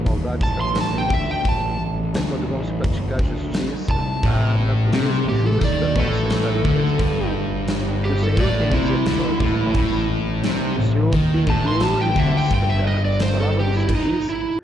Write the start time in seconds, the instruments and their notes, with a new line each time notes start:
0.06 picked electric bass D#2, kick, open hi-hat
0.41 picked electric bass A1, electric slide guitar A5, kick
0.61 electric slide guitar C6
0.75 snare, open hi-hat
0.81 electric slide guitar A5
0.98 electric slide guitar G5
1.10 picked electric bass D2, electric slide guitar E5, kick
1.31 electric slide guitar G5
1.45 picked electric bass A1, kick, open hi-hat
1.49 electric slide guitar A5
1.79 picked electric bass A1
2.14 picked electric bass D2, snare, open hi-hat
2.48 picked electric bass A1
2.84 picked electric bass G1, kick, open hi-hat
3.19 picked electric bass D2, kick
3.52 muted picked electric bass stroke, snare, open hi-hat
3.88 picked electric bass C2, electric slide guitar A5, kick
4.23 picked electric bass A1, distorted electric guitar A2, kick, open hi-hat
4.92 picked electric bass C2, distorted electric guitar C3, snare, open hi-hat
5.26 picked electric bass A1, distorted electric guitar A2, electric slide guitar G4
5.46 electric slide guitar A4
5.61 picked electric bass D#2, distorted electric guitar D#3, electric slide guitar D5, kick, open hi-hat
5.95 picked electric bass A1, distorted electric guitar A2, kick
6.00 electric slide guitar A4
6.30 snare, open hi-hat
6.64 picked electric bass D2, distorted electric guitar D3, kick
6.98 picked electric bass G1, distorted electric guitar G2, kick, open hi-hat
7.68 snare, open hi-hat
8.05 electric slide guitar G4
8.23 electric slide guitar A4
8.37 picked electric bass A1, distorted electric guitar A2, electric slide guitar D5, kick, open hi-hat
8.71 picked electric bass C2, distorted electric guitar C3, electric slide guitar E4, kick
9.06 picked electric bass D2, distorted electric guitar D3, snare, open hi-hat
9.40 picked electric bass A1, distorted electric guitar A2, kick
9.74 picked electric bass A1, distorted electric guitar A2, kick, open hi-hat
10.44 picked electric bass C2, distorted electric guitar C3, snare, open hi-hat
10.78 picked electric bass A1, distorted electric guitar A2
11.12 picked electric bass D#2, distorted electric guitar D#3, kick, open hi-hat
11.46 picked electric bass A1, distorted electric guitar A2, electric slide guitar A5, kick
11.68 electric slide guitar C6
11.80 electric slide guitar A5, snare, open hi-hat
12.01 electric slide guitar G5
12.16 picked electric bass D2, distorted electric guitar D3, electric slide guitar E5, kick
12.37 electric slide guitar G5
12.50 picked electric bass G1, distorted electric guitar G2, electric slide guitar G5, kick, open hi-hat
12.70 electric slide guitar E5
12.87 electric slide guitar D#5
13.05 electric slide guitar D5
13.20 electric slide guitar C5, snare, open hi-hat
13.40 electric slide guitar A4
13.60 electric slide guitar G4
13.77 electric slide guitar E4
13.89 kick, crash
13.95 electric slide guitar D#4
14.29 electric slide guitar E4